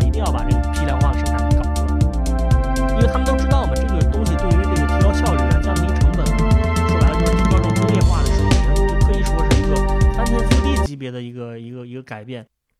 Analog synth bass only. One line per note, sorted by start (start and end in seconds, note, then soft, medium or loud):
0.01 0.12 D2 loud
0.13 0.24 D2 medium
0.26 0.36 D2 medium
0.38 0.49 D1 medium
0.51 0.62 D2 loud
0.63 0.74 D2 medium
0.76 0.86 D2 medium
0.88 0.99 D2 medium
1.01 1.12 D2 loud
1.13 1.24 D2 medium
1.26 1.37 D2 medium
1.39 1.49 D2 medium
1.51 1.62 D1 loud
1.64 1.74 D2 medium
1.76 1.87 D2 medium
1.88 1.99 D2 medium
2.01 2.12 C2 loud
2.13 2.24 A#1 medium
2.26 2.37 A#1 medium
2.38 2.49 A#1 medium
2.51 2.62 G1 loud
2.63 2.74 G1 medium
2.76 2.87 G1 medium
2.89 2.99 G1 medium
3.01 3.12 C2 loud
3.14 3.24 C2 medium
3.26 3.37 C2 loud
3.39 3.49 C2 medium
3.51 3.62 C2 loud
3.63 3.74 C2 medium
3.76 3.87 C2 medium
3.89 3.99 C2 medium
4.01 4.12 D2 loud
4.14 4.24 D2 medium
4.26 4.37 D2 medium
4.39 4.49 D1 medium
4.51 4.62 D2 loud
4.64 4.74 D2 medium
4.76 4.87 D2 medium
4.88 4.99 D2 medium
5.01 5.12 D2 loud
5.13 5.24 D2 medium
5.26 5.37 D2 medium
5.38 5.49 D2 medium
5.51 5.62 D1 loud
5.63 5.74 D2 medium
5.76 5.86 D2 medium
5.88 5.99 D2 medium
6.01 6.12 A1 loud
6.14 6.24 G1 medium
6.26 6.37 G1 medium
6.39 6.49 G1 medium
6.51 6.62 E2 loud
6.64 6.74 E2 medium
6.76 6.87 E2 medium
6.89 6.99 E2 medium
7.01 7.12 A1 loud
7.14 7.24 A1 medium
7.26 7.37 A1 medium
7.39 7.49 A1 medium
7.51 7.62 A2 loud
7.64 7.74 A2 medium
7.76 7.87 A2 loud
7.89 7.99 A2 medium
8.01 8.12 G1 loud
8.14 8.24 G1 medium
8.26 8.37 G1 medium
8.38 8.49 G2 medium
8.51 8.62 G1 loud
8.64 8.74 G1 medium
8.76 8.87 G1 loud
8.89 8.99 G1 medium
9.01 9.12 G1 loud
9.14 9.24 G1 medium
9.26 9.37 G1 medium
9.38 9.49 G1 medium
9.51 9.62 G2 loud
9.63 9.74 G1 medium
9.76 9.87 G1 medium
9.88 9.99 G1 medium
10.01 10.12 F1 loud
10.14 10.24 F1 medium
10.26 10.37 F1 medium
10.39 10.49 F1 medium
10.51 10.62 D2 loud
10.64 10.74 D2 medium
10.76 10.86 D2 medium